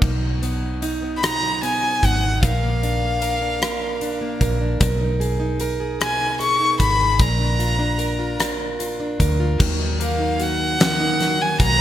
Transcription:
0.00 1.99 B1 medium
0.00 1.21 B2 medium
0.00 0.10 F3 soft
0.00 0.10 A#3 soft
0.00 0.81 D#4 medium
0.00 kick medium
0.00 crash medium
0.22 0.61 F#3 soft
0.42 1.01 B3 soft
0.42 closed hi-hat soft
0.62 1.42 F#3 soft
0.82 1.22 D#4 medium
0.82 closed hi-hat medium
1.02 1.61 B3 soft
1.17 1.26 B5 medium
1.23 2.43 B2 medium
1.23 2.02 D#4 soft
1.23 1.64 A#5 medium
1.23 cross-stick medium
1.23 closed hi-hat medium
1.43 1.81 F#3 medium
1.63 2.22 B3 soft
1.63 2.06 G#5 medium
1.63 cross-stick soft
1.63 closed hi-hat medium
1.82 2.51 F#3 soft
2.03 2.41 G#1 medium
2.03 2.51 D#4 medium
2.03 2.44 F#5 medium
2.03 kick medium
2.03 closed hi-hat medium
2.23 2.51 B3 medium
2.43 4.37 A#1 medium
2.43 3.60 A#2 medium
2.43 3.22 A#4 medium
2.43 4.39 F5 medium
2.43 kick medium
2.43 closed hi-hat medium
2.63 3.02 A#3 soft
2.83 3.40 D4 soft
2.83 closed hi-hat soft
3.03 3.81 A#3 soft
3.22 3.61 A#4 medium
3.22 closed hi-hat medium
3.42 4.00 D4 soft
3.61 4.79 A#2 medium
3.61 4.41 A#4 medium
3.61 cross-stick medium
3.61 closed hi-hat medium
3.81 4.21 A#3 medium
4.01 4.59 D4 soft
4.01 closed hi-hat medium
4.21 5.00 A#3 soft
4.41 4.79 A#1 medium
4.41 4.80 A#4 medium
4.41 kick medium
4.41 closed hi-hat medium
4.61 4.89 D4 soft
4.80 6.76 B1 loud
4.80 5.99 B2 medium
4.80 5.60 A#4 medium
4.80 kick loud
4.80 closed hi-hat medium
5.00 5.39 D#4 medium
5.20 5.79 G#4 soft
5.20 closed hi-hat medium
5.40 6.19 D#4 medium
5.60 6.00 A#4 medium
5.60 closed hi-hat medium
5.80 6.39 G#4 medium
6.00 7.19 B2 medium
6.00 7.03 A#4 medium
6.00 6.38 G#5 medium
6.00 cross-stick loud
6.00 closed hi-hat medium
6.20 6.59 D#4 medium
6.40 6.98 G#4 medium
6.40 6.78 C#6 loud
6.40 closed hi-hat medium
6.60 7.27 D#4 soft
6.80 7.17 G#1 medium
6.80 7.23 B5 loud
6.80 kick medium
6.80 closed hi-hat medium
7.00 7.27 G#4 soft
7.19 9.16 A#1 loud
7.19 8.38 A#2 medium
7.19 7.98 A#4 medium
7.19 8.40 A#5 medium
7.19 kick loud
7.19 closed hi-hat medium
7.39 7.78 D4 soft
7.59 8.18 F4 medium
7.59 closed hi-hat medium
7.79 8.59 D4 medium
7.98 8.39 A#4 medium
7.98 closed hi-hat medium
8.19 8.78 F4 medium
8.39 9.68 A#2 medium
8.39 9.19 A#4 medium
8.39 cross-stick medium
8.39 closed hi-hat medium
8.60 8.99 D4 medium
8.79 9.39 F4 medium
8.79 closed hi-hat medium
9.00 9.68 D4 medium
9.20 9.57 D2 medium
9.20 9.99 A#4 medium
9.20 kick medium
9.20 closed hi-hat medium
9.40 9.68 F4 medium
9.59 11.56 D#2 loud
9.59 10.79 D#3 medium
9.59 10.39 F#3 medium
9.59 kick loud
9.59 crash medium
9.80 10.18 D#4 medium
10.00 10.79 A#3 medium
10.00 10.58 A#4 medium
10.00 10.45 F5 medium
10.00 closed hi-hat medium
10.19 10.99 D#4 medium
10.39 11.19 F#3 soft
10.39 11.58 F#4 medium
10.39 11.43 F#5 medium
10.39 closed hi-hat medium
10.60 11.19 A#4 medium
10.80 11.80 D#3 medium
10.80 11.59 A#3 medium
10.80 snare loud
10.80 closed hi-hat medium
11.00 11.39 D#4 medium
11.20 11.80 F#3 medium
11.20 11.78 A#4 medium
11.20 snare soft
11.20 closed hi-hat medium
11.40 11.80 D#4 medium
11.40 11.61 G#5 medium
11.59 11.80 B1 medium
11.59 11.80 A#3 soft
11.59 11.80 F#4 medium
11.59 11.80 A#5 loud
11.59 kick medium
11.59 closed hi-hat medium

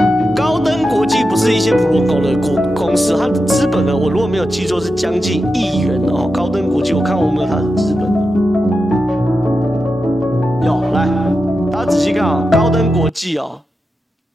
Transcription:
0.00 1.67 B1 medium
0.00 0.84 F#5 loud
0.20 0.50 A2 soft
0.38 0.68 A3 soft
0.56 0.87 C#4 soft
0.75 1.06 E4 soft
0.84 1.13 G#5 medium
0.94 1.25 C#4 soft
1.12 1.45 A3 soft
1.12 1.42 A5 medium
1.33 1.64 A2 medium
1.42 1.72 A4 medium
1.54 1.73 A3 soft
1.72 3.50 B1 medium
1.72 2.59 B4 loud
1.92 2.23 F#2 soft
2.11 2.42 A3 soft
2.29 2.61 D4 soft
2.48 2.81 F#4 soft
2.57 2.89 E5 medium
2.68 3.02 A4 soft
2.88 3.23 D4 soft
2.88 3.52 D5 medium
3.07 3.43 A3 soft
3.30 3.52 F#2 soft
3.50 5.37 B1 medium
3.50 4.79 C#5 medium
3.74 4.09 F#2 soft
3.96 4.30 A3 soft
4.19 4.52 F#4 soft
4.41 4.74 G#4 soft
4.61 4.94 A4 soft
4.82 5.15 F#4 soft
5.03 5.35 A3 soft
5.23 5.43 F#2 soft
5.43 7.15 B1 soft
5.43 5.75 F#5 soft
5.63 5.95 D5 soft
5.73 6.21 F#2 soft
5.84 6.15 F#4 soft
6.03 6.29 B3 soft
6.03 6.29 D4 soft
6.03 6.35 D5 soft
6.24 6.42 E5 soft
6.34 6.62 B3 soft
6.45 6.74 D5 soft
6.63 6.88 B3 soft
6.63 6.88 D4 soft
6.63 6.93 F#4 soft
6.82 7.12 D5 soft
6.91 7.19 F#2 soft
7.00 7.19 F#5 soft
7.21 8.88 B1 soft
7.21 7.50 G#5 soft
7.40 7.70 E5 soft
7.49 7.95 F#2 soft
7.57 7.88 F#4 soft
7.76 8.02 G#3 soft
7.76 8.08 E5 soft
7.96 8.15 F#5 soft
8.07 8.33 G#3 soft
8.15 8.46 E5 soft
8.35 8.60 G#3 soft
8.35 8.65 F#4 soft
8.54 8.84 E5 soft
8.64 8.91 F#2 soft
8.71 8.90 G#5 soft
8.91 10.59 B1 medium
8.91 9.20 A5 medium
9.09 9.38 C#5 soft
9.18 9.63 B2 soft
9.26 9.57 E4 soft
9.45 9.71 A3 soft
9.45 9.71 C#4 soft
9.45 9.76 C#5 soft
9.64 9.83 D5 soft
9.73 10.01 A3 soft
9.85 10.16 C#5 soft
10.03 10.30 A3 soft
10.03 10.30 C#4 soft
10.03 10.35 E4 soft
10.22 10.54 C#5 soft
10.32 10.62 B2 soft
10.42 10.63 A5 soft
10.62 12.46 B1 soft
10.62 10.95 F#5 soft
10.82 11.16 D5 soft
10.93 11.44 F#2 soft
11.04 11.38 E4 soft
11.25 11.54 F#3 soft
11.25 11.54 D4 soft
11.25 11.59 D5 soft
11.48 11.68 E5 soft
11.58 11.87 F#3 soft
11.67 11.86 D5 soft
11.88 12.16 F#3 soft
11.88 12.16 D4 medium
11.88 12.21 E4 soft
11.88 12.07 D5 medium
12.09 12.42 D5 soft
12.20 12.51 F#2 soft
12.31 12.51 F#5 soft
12.52 13.09 E1 medium
12.52 13.09 E2 medium
12.52 13.09 E4 medium
12.52 13.09 E5 loud

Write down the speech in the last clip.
高登国际不是一些普通公的国公司，它的资本额我如果没有记错是将近亿元哦。高登国际，我看我没有它的资本额。有，来，大家仔细看啊、哦，高登国际哦，